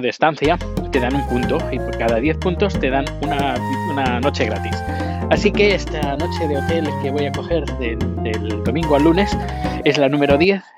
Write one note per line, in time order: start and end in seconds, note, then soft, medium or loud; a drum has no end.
0.44 0.90 F1 medium
0.44 high conga soft
0.44 high timbale medium
0.61 0.74 G#3 medium
0.61 0.74 G#4 medium
0.61 0.74 C5 medium
0.61 high conga soft
0.61 high timbale medium
0.77 0.91 F3 medium
0.77 0.91 F4 medium
0.77 0.92 F5 medium
0.77 high conga medium
0.94 1.40 C2 medium
0.94 1.21 G#3 medium
0.94 1.21 G#4 medium
0.94 1.21 C5 medium
0.94 1.03 A#5 medium
0.94 high timbale medium
1.11 1.26 G#5 medium
1.11 high conga soft
1.11 high timbale medium
1.27 1.53 G#3 medium
1.27 1.54 G#4 medium
1.27 1.54 C5 medium
1.27 1.61 G5 medium
1.27 high conga soft
1.43 2.19 A#1 medium
1.43 high conga medium
1.43 high timbale medium
1.43 low timbale medium
1.59 1.73 F3 medium
1.59 1.73 F4 medium
1.59 1.76 D#5 medium
1.59 1.73 F5 medium
1.59 high conga soft
1.59 high timbale medium
1.75 2.02 F3 medium
1.75 2.03 F4 medium
1.75 2.07 C#5 medium
1.75 2.03 F5 medium
1.75 high conga soft
1.92 high conga soft
1.92 high timbale medium
2.08 2.35 G#3 medium
2.08 2.35 G#4 medium
2.08 2.36 A#4 medium
2.08 high conga medium
2.08 high timbale medium
2.25 2.71 D#2 medium
2.25 high conga soft
2.41 2.55 D#3 medium
2.41 2.55 D#4 medium
2.41 2.55 D#5 medium
2.41 high conga soft
2.41 high timbale medium
2.57 2.84 G3 medium
2.57 2.84 G4 medium
2.57 2.85 A#4 medium
2.57 high conga soft
2.74 3.51 G#1 medium
2.74 high conga medium
2.74 high timbale medium
2.74 low timbale medium
2.90 3.17 D#3 medium
2.90 3.18 D#4 medium
2.90 3.18 D#5 medium
2.90 high conga soft
3.07 high conga soft
3.07 high timbale medium
3.23 3.37 G#3 medium
3.23 3.37 G#4 medium
3.23 3.37 C5 medium
3.23 3.56 F5 medium
3.23 high conga soft
3.23 high timbale medium
3.39 3.53 D#3 medium
3.39 3.54 D#4 medium
3.39 3.54 D#5 medium
3.39 high conga medium
3.56 4.02 G#2 medium
3.56 3.83 G#3 medium
3.56 3.84 G#4 medium
3.56 3.84 C5 medium
3.56 4.03 A#5 loud
3.56 high timbale medium
3.73 high conga soft
3.73 high timbale medium
3.89 4.16 G#3 medium
3.89 4.16 G#4 medium
3.89 4.17 C5 medium
3.89 high conga soft
4.06 4.82 F2 medium
4.06 high conga medium
4.06 high timbale medium
4.06 low timbale medium
4.22 4.36 F3 medium
4.22 4.36 F4 medium
4.22 4.36 F5 medium
4.22 4.29 G#5 medium
4.22 high conga soft
4.22 high timbale medium
4.39 4.66 F3 medium
4.39 4.66 F4 medium
4.39 4.66 F5 medium
4.39 5.34 G5 medium
4.39 high conga soft
4.55 high conga soft
4.55 high timbale medium
4.72 4.99 A3 medium
4.72 4.99 A4 medium
4.72 4.99 C5 medium
4.72 high conga medium
4.72 high timbale medium
4.87 5.33 F2 medium
4.87 high conga soft
4.87 high timbale medium
5.00 high timbale medium
5.05 5.18 F3 medium
5.05 5.19 F4 medium
5.05 5.19 F5 medium
5.05 high conga soft
5.21 5.48 A3 medium
5.21 5.48 A4 medium
5.21 5.48 C5 medium
5.21 high conga soft
5.21 low timbale medium
5.33 6.13 A#1 medium
5.33 low timbale medium
5.37 high conga medium
5.44 low timbale medium
5.53 5.80 D3 medium
5.53 5.81 D4 medium
5.53 5.81 D5 medium
5.53 high conga soft
5.53 low timbale loud
5.65 low timbale medium
5.70 high conga soft
5.70 high timbale medium
5.86 6.00 F3 medium
5.86 6.00 F4 medium
5.86 6.00 G4 medium
5.86 high conga soft
5.86 high timbale medium
6.02 6.16 D3 medium
6.02 6.16 D4 medium
6.02 6.16 D5 medium
6.02 high conga medium
6.19 6.65 F2 medium
6.19 6.46 F3 medium
6.19 6.47 F4 medium
6.19 6.47 G4 medium
6.19 6.39 A#5 medium
6.19 high timbale medium
6.36 6.53 G#5 medium
6.36 high conga soft
6.36 high timbale medium
6.52 6.79 F3 medium
6.52 6.80 F4 medium
6.52 6.80 G4 medium
6.52 6.89 G5 medium
6.52 high conga soft
6.68 7.45 G2 medium
6.68 high conga medium
6.68 high timbale medium
6.85 6.99 C#3 medium
6.85 6.99 C#4 medium
6.85 6.99 C#5 medium
6.85 7.06 A#5 medium
6.85 high conga soft
6.85 high timbale medium
7.02 7.29 C#3 medium
7.02 7.29 C#4 medium
7.02 7.36 F5 medium
7.02 high conga soft
7.18 high conga soft
7.18 high timbale medium
7.34 7.62 F3 medium
7.34 7.62 F4 medium
7.34 7.62 G4 medium
7.34 high conga medium
7.34 high timbale medium
7.50 7.96 C2 medium
7.50 high conga soft
7.68 7.81 C3 medium
7.68 7.81 C4 medium
7.68 7.82 C5 medium
7.68 high conga soft
7.68 high timbale medium
7.84 8.11 E3 medium
7.84 8.11 E4 medium
7.84 8.12 G#4 medium
7.84 high conga soft
8.00 8.77 F2 medium
8.00 high conga medium
8.00 high timbale medium
8.00 low timbale medium
8.17 8.44 F3 medium
8.17 8.44 F4 medium
8.17 8.44 F5 medium
8.17 high conga soft
8.33 high conga soft
8.33 high timbale medium
8.50 8.63 G#3 medium
8.50 8.63 G#4 medium
8.50 8.63 C5 medium
8.50 high conga soft
8.50 high timbale medium
8.66 8.80 F3 medium
8.66 8.80 F4 medium
8.66 8.80 F5 medium
8.66 high conga medium
8.82 9.28 C2 medium
8.82 9.10 G#3 medium
8.82 9.10 G#4 medium
8.82 9.10 C5 medium
8.82 9.16 A#5 medium
8.82 high timbale medium
8.99 high conga soft
8.99 high timbale medium
9.15 9.43 G#3 medium
9.15 9.43 G#4 medium
9.15 9.43 C5 medium
9.15 9.44 G#5 medium
9.15 high conga soft
9.32 9.62 C2 medium
9.32 high conga medium
9.32 high timbale medium
9.32 low timbale medium
9.42 9.51 F5 medium
9.48 9.61 D#3 medium
9.48 9.62 D#4 medium
9.48 9.62 D#5 medium
9.48 9.81 F#5 medium
9.48 high conga soft
9.48 high timbale medium
9.64 9.77 C2 medium
9.64 9.75 C4 medium
9.64 9.75 D#4 medium
9.64 9.75 F#4 medium
9.64 high conga medium
9.64 high timbale medium
9.82 10.12 D#5 medium
10.14 10.44 F5 medium
10.30 10.42 F2 medium
10.30 10.40 D#4 medium
10.30 10.40 F4 medium
10.30 10.40 A4 medium
10.30 high conga medium
10.30 high timbale medium